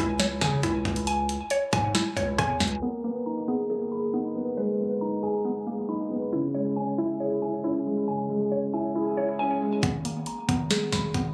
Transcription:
0.00 0.40 C#2 loud
0.00 0.62 E4 loud
0.00 0.18 C#5 medium
0.00 0.40 G#5 medium
0.20 1.50 C#5 medium
0.20 snare loud
0.20 closed hi-hat medium
0.41 0.62 C#3 loud
0.41 1.06 G#5 medium
0.41 kick medium
0.41 snare loud
0.41 closed hi-hat medium
0.63 0.84 C#2 loud
0.63 1.94 E4 medium
0.63 kick medium
0.63 closed hi-hat medium
0.85 1.38 C#2 loud
0.85 kick medium
0.85 closed hi-hat soft
0.96 closed hi-hat medium
1.07 1.72 G#5 medium
1.07 closed hi-hat medium
1.29 closed hi-hat medium
1.50 2.15 C#5 medium
1.50 closed hi-hat medium
1.73 1.94 G#2 loud
1.73 2.37 G#5 medium
1.73 kick medium
1.73 closed hi-hat medium
1.95 2.82 E4 medium
1.95 snare loud
1.95 closed hi-hat medium
2.17 2.38 C#2 loud
2.17 2.82 C#5 medium
2.17 kick medium
2.17 closed hi-hat medium
2.38 2.60 E2 loud
2.38 2.82 G#5 loud
2.38 kick medium
2.38 cross-stick loud
2.38 closed hi-hat medium
2.60 2.81 C#2 loud
2.60 kick medium
2.60 snare medium
2.60 closed hi-hat medium
2.60 open hi-hat soft
2.68 closed hi-hat medium
2.75 closed hi-hat medium
2.82 3.69 A#3 medium
2.82 3.47 B3 medium
3.04 4.36 A#3 medium
3.04 4.14 B3 medium
3.26 4.12 D#4 medium
3.26 4.57 A#5 medium
3.48 4.12 B3 loud
3.48 3.91 G#4 loud
3.70 4.80 A#3 medium
3.70 5.01 G#4 medium
3.92 5.01 G#4 medium
3.92 5.23 B5 medium
4.13 5.44 B3 medium
4.13 5.00 D#4 medium
4.35 4.79 B3 medium
4.57 5.67 G#3 medium
4.57 5.89 B4 medium
4.80 5.89 B3 medium
5.01 5.87 D#4 medium
5.01 6.33 A#5 medium
5.23 5.66 G#4 loud
5.23 6.33 G#5 medium
5.45 6.33 B3 medium
5.67 6.33 A#3 medium
5.67 6.33 G#4 medium
5.89 6.33 D#4 medium
5.89 6.33 B5 medium
6.10 6.32 B3 medium
6.33 7.43 C#3 medium
6.33 6.97 E4 medium
6.54 7.64 G#3 medium
6.54 7.19 C#5 medium
6.76 7.62 C#4 medium
6.76 7.41 G#5 medium
6.98 7.41 E4 medium
6.98 7.63 E4 medium
7.20 8.30 G#4 medium
7.20 8.50 C#5 medium
7.42 8.52 E4 medium
7.42 8.07 G#5 medium
7.64 8.50 C#4 medium
7.64 8.94 E4 medium
7.87 8.28 G#3 medium
8.08 9.17 C#3 medium
8.08 8.72 G#5 medium
8.29 9.39 G#3 medium
8.52 9.38 C#4 medium
8.52 9.16 C#5 medium
8.73 9.16 E4 loud
8.73 9.38 G#5 medium
8.95 9.83 E4 medium
8.95 9.83 G#4 medium
9.17 9.83 E4 medium
9.17 9.83 C#5 medium
9.39 9.83 C#4 medium
9.39 9.83 G#5 loud
9.62 9.83 G#3 medium
9.83 10.25 G#1 loud
9.83 10.48 B3 medium
9.83 kick loud
9.83 closed hi-hat medium
10.05 11.33 A#3 medium
10.05 closed hi-hat medium
10.26 11.33 A#5 medium
10.26 closed hi-hat medium
10.49 10.91 G#1 loud
10.49 11.13 B3 loud
10.49 kick medium
10.49 closed hi-hat medium
10.71 11.33 G#4 medium
10.71 snare loud
10.71 closed hi-hat medium
10.92 11.14 G#1 loud
10.92 11.33 B5 medium
10.92 kick medium
10.92 snare loud
10.92 closed hi-hat medium
11.14 11.33 G#1 loud
11.14 11.33 B3 medium
11.14 kick medium
11.14 closed hi-hat medium

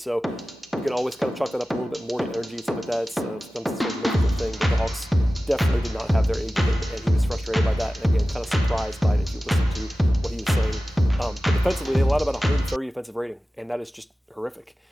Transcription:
0.24 kick loud
0.39 closed hi-hat medium
0.49 open hi-hat loud
0.63 closed hi-hat medium
0.73 kick loud
0.88 closed hi-hat soft
0.97 open hi-hat loud
1.12 closed hi-hat medium
1.22 kick loud
1.46 open hi-hat loud
1.61 closed hi-hat medium
1.70 kick loud
1.95 open hi-hat loud
2.10 closed hi-hat medium
2.19 kick loud
2.34 closed hi-hat medium
2.43 open hi-hat loud
2.58 closed hi-hat medium
2.68 kick loud
2.83 closed hi-hat soft
2.92 open hi-hat loud
3.07 closed hi-hat medium
3.17 kick loud
3.41 open hi-hat loud
3.56 closed hi-hat medium
3.66 kick loud
3.80 snare medium
3.90 open hi-hat loud
4.05 snare loud
4.05 closed hi-hat medium
4.14 kick loud
4.14 crash medium
4.14 tambourine medium
4.14 tambourine soft
4.29 closed hi-hat medium
4.29 tambourine soft
4.39 open hi-hat loud
4.39 tambourine medium
4.53 snare soft
4.53 closed hi-hat medium
4.53 tambourine soft
4.62 kick loud
4.62 snare loud
4.62 clap loud
4.62 tambourine medium
4.78 closed hi-hat medium
4.78 tambourine soft
4.87 open hi-hat loud
4.87 tambourine medium
5.02 closed hi-hat medium
5.02 tambourine soft
5.12 kick loud
5.12 tambourine medium
5.26 tambourine soft
5.35 open hi-hat loud
5.35 tambourine medium
5.51 closed hi-hat soft
5.51 closed hi-hat medium
5.51 tambourine soft
5.60 kick loud
5.60 snare loud
5.60 clap loud
5.60 tambourine medium
5.75 tambourine soft
5.85 open hi-hat loud
5.85 tambourine medium
6.00 closed hi-hat medium
6.00 tambourine soft
6.09 kick loud
6.09 tambourine medium
6.24 closed hi-hat medium
6.24 tambourine soft
6.34 open hi-hat loud
6.34 tambourine medium
6.49 closed hi-hat medium
6.49 tambourine soft
6.58 kick loud
6.58 snare loud
6.58 clap loud
6.58 open hi-hat medium
6.58 tambourine soft
6.73 snare soft
6.73 closed hi-hat medium
6.73 tambourine soft
6.82 open hi-hat loud
6.82 tambourine medium
6.82 tambourine loud
6.97 closed hi-hat medium
6.97 tambourine soft
7.07 kick loud
7.07 tambourine medium
7.22 tambourine soft
7.31 open hi-hat loud
7.31 tambourine medium
7.46 closed hi-hat medium
7.46 tambourine soft
7.55 kick loud
7.55 snare loud
7.55 clap loud
7.55 tambourine medium
7.71 tambourine soft
7.80 open hi-hat loud
7.80 tambourine loud
7.80 tambourine medium
7.95 closed hi-hat medium
7.95 tambourine soft
8.05 kick loud
8.05 tambourine medium
8.19 closed hi-hat medium
8.19 tambourine soft
8.29 open hi-hat loud
8.29 tambourine loud
8.29 tambourine medium
8.44 snare soft
8.44 closed hi-hat medium
8.44 tambourine soft
8.53 kick loud
8.53 snare loud
8.53 clap loud
8.53 tambourine medium
8.68 closed hi-hat soft
8.68 tambourine soft
8.78 open hi-hat loud
8.78 tambourine medium
8.78 tambourine loud
8.92 closed hi-hat medium
8.92 tambourine soft
9.02 kick loud
9.02 tambourine medium
9.17 tambourine soft
9.26 open hi-hat loud
9.26 tambourine loud
9.26 tambourine medium
9.41 closed hi-hat soft
9.41 closed hi-hat medium
9.41 tambourine soft
9.50 kick loud
9.50 snare loud
9.50 clap loud
9.50 tambourine medium
9.66 tambourine soft
9.75 open hi-hat loud
9.75 tambourine medium
9.90 closed hi-hat medium
9.90 tambourine soft
10.00 kick loud
10.00 tambourine medium
10.00 tambourine soft
10.15 closed hi-hat soft
10.15 tambourine soft
10.24 open hi-hat loud
10.24 tambourine medium
10.39 closed hi-hat medium
10.39 tambourine soft
10.48 kick loud
10.48 snare loud
10.48 clap loud
10.48 open hi-hat medium
10.48 tambourine soft
10.63 snare soft
10.63 closed hi-hat soft
10.63 tambourine soft
10.72 open hi-hat loud
10.72 tambourine medium
10.88 closed hi-hat medium
10.88 tambourine soft
10.97 kick loud
10.97 tambourine medium
11.12 clap soft
11.12 tambourine soft
11.22 open hi-hat loud
11.22 tambourine medium
11.36 closed hi-hat medium
11.36 tambourine soft
11.46 kick loud
11.46 snare loud
11.46 clap loud
11.46 tambourine medium
11.46 tambourine soft
11.61 tambourine soft
11.70 snare loud
11.70 open hi-hat loud
11.70 tambourine medium
11.85 snare loud
11.85 closed hi-hat medium
11.85 tambourine soft
11.85 tambourine medium
11.95 kick loud
11.95 tambourine medium
12.10 closed hi-hat medium
12.10 tambourine soft
12.19 open hi-hat loud
12.19 tambourine medium
12.19 tambourine loud
12.34 snare soft
12.34 closed hi-hat medium
12.34 tambourine soft
12.43 kick loud
12.43 snare loud
12.43 clap loud
12.43 tambourine medium
12.43 tambourine soft
12.58 closed hi-hat soft
12.58 tambourine soft
12.68 open hi-hat loud
12.68 tambourine medium

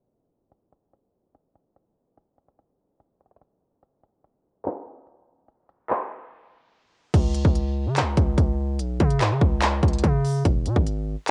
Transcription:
0.52 closed hi-hat medium
0.73 closed hi-hat medium
0.93 closed hi-hat medium
1.35 closed hi-hat medium
1.55 closed hi-hat medium
1.76 closed hi-hat medium
2.17 closed hi-hat medium
2.38 closed hi-hat medium
2.48 closed hi-hat medium
2.59 closed hi-hat medium
3.00 closed hi-hat medium
3.21 closed hi-hat soft
3.26 closed hi-hat medium
3.31 closed hi-hat medium
3.36 closed hi-hat medium
3.41 closed hi-hat medium
3.83 closed hi-hat medium
4.04 closed hi-hat medium
4.24 closed hi-hat medium
4.66 clap loud
4.86 closed hi-hat medium
5.07 closed hi-hat medium
5.48 closed hi-hat medium
5.69 closed hi-hat medium
5.90 clap loud
5.90 closed hi-hat medium
7.14 7.44 C#2 loud
7.14 kick loud
7.14 closed hi-hat medium
7.14 crash medium
7.35 closed hi-hat medium
7.45 7.88 C#2 loud
7.45 kick medium
7.55 closed hi-hat medium
7.86 8.03 C#3 medium
7.97 clap loud
7.97 closed hi-hat medium
8.02 8.17 C#2 loud
8.17 8.37 C#2 loud
8.17 kick medium
8.17 closed hi-hat medium
8.38 8.81 C#2 loud
8.38 kick medium
8.38 closed hi-hat medium
8.79 8.99 B1 loud
8.79 closed hi-hat medium
9.00 9.22 C#3 loud
9.00 kick medium
9.00 closed hi-hat medium
9.10 closed hi-hat medium
9.21 9.33 G#2 loud
9.21 clap loud
9.21 closed hi-hat medium
9.31 9.41 C#3 medium
9.41 9.81 C#2 loud
9.41 kick loud
9.62 clap loud
9.62 closed hi-hat medium
9.83 10.03 C#2 loud
9.83 kick medium
9.83 closed hi-hat soft
9.88 closed hi-hat medium
9.93 closed hi-hat medium
9.98 closed hi-hat medium
10.03 10.43 C#3 loud
10.03 kick medium
10.03 closed hi-hat medium
10.24 open hi-hat medium
10.45 10.67 E1 loud
10.45 kick loud
10.45 closed hi-hat medium
10.66 10.76 B2 medium
10.66 closed hi-hat medium
10.76 11.16 G#1 loud
10.76 kick loud
10.87 closed hi-hat medium

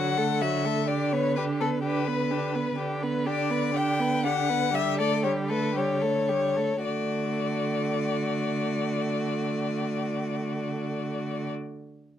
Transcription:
0.00 2.75 D3 soft
0.00 0.20 F#3 soft
0.00 0.20 F#4 soft
0.00 0.43 F#5 medium
0.18 0.43 A3 soft
0.18 0.43 A4 soft
0.41 0.66 F#3 soft
0.41 0.67 F#4 soft
0.41 0.89 E5 medium
0.65 0.88 A3 soft
0.65 0.89 A4 soft
0.88 1.14 D4 soft
0.88 1.15 G4 soft
0.88 1.14 D5 medium
1.12 1.38 B3 soft
1.12 1.39 B4 soft
1.12 1.35 C#5 medium
1.36 1.62 D4 soft
1.36 1.62 G4 soft
1.36 1.44 B4 medium
1.60 1.83 B3 soft
1.60 1.69 A4 medium
1.60 1.83 B4 soft
1.83 2.09 D4 soft
1.83 2.09 G4 soft
1.83 2.78 B4 medium
2.07 2.33 B3 soft
2.07 2.32 B4 soft
2.31 2.57 D4 soft
2.31 2.56 G4 soft
2.55 2.79 B3 soft
2.55 2.78 B4 soft
2.79 6.58 D3 soft
2.79 3.05 D4 soft
2.79 3.04 G4 soft
3.03 3.28 B3 soft
3.03 3.28 B4 soft
3.26 3.52 D4 soft
3.26 3.52 G4 soft
3.26 3.78 D5 medium
3.50 3.74 B3 soft
3.50 3.75 B4 soft
3.75 4.01 D4 soft
3.75 4.02 G4 soft
3.75 4.25 G5 medium
3.99 4.26 B3 soft
3.99 4.26 B4 soft
4.24 4.51 D4 soft
4.24 4.50 G4 soft
4.24 4.76 F#5 medium
4.49 4.74 B3 soft
4.49 4.72 B4 soft
4.73 5.01 G3 soft
4.73 5.00 G4 soft
4.73 4.99 E5 medium
4.99 5.26 A3 soft
4.99 5.25 A4 soft
4.99 5.23 D5 medium
5.23 5.52 G3 soft
5.23 5.51 G4 soft
5.23 5.31 C#5 medium
5.49 5.76 A3 soft
5.49 5.75 A4 soft
5.49 5.78 B4 medium
5.76 6.05 G3 soft
5.76 6.03 G4 soft
5.76 6.84 C#5 soft
6.02 6.31 A3 soft
6.02 6.31 A4 soft
6.29 6.59 G3 soft
6.29 6.58 G4 soft
6.56 6.84 A3 soft
6.56 6.84 A4 soft
6.84 11.50 D3 soft
6.84 11.50 A3 soft
6.84 11.49 F#4 soft
6.84 11.49 D5 soft

